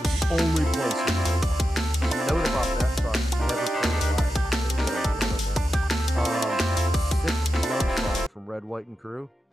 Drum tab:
CC |x---------------|----------------|----------------|----------------|
RD |x-x-x-x-x-x-x-x-|x-x-x-x-x-x-x-x-|x-x-x-x-x-x-x-x-|x-x-x-x-x-x-x-x-|
HH |x-x-x-x-x-x-x-o-|x-x-x-x-x-x-x-o-|x-x-x-x-x-x-x-o-|x-x-x-x-x-x-x-o-|
SD |----o-------o---|----o--o----o---|----o-------o---|----o--o----o---|
BD |o-o-------------|o-o-------o--o--|o-o-------------|o-o-------o--o--|

CC |----------------|----------------|
RD |x-x-x-x-x-x-x-x-|x-x-x-x-x-x-x-x-|
HH |x-x-x-x-x-x-x-o-|x-x-x-x-x-x-x-o-|
SD |----o-------o---|----o--o----o---|
BD |o-o-------------|o-o-------o--o--|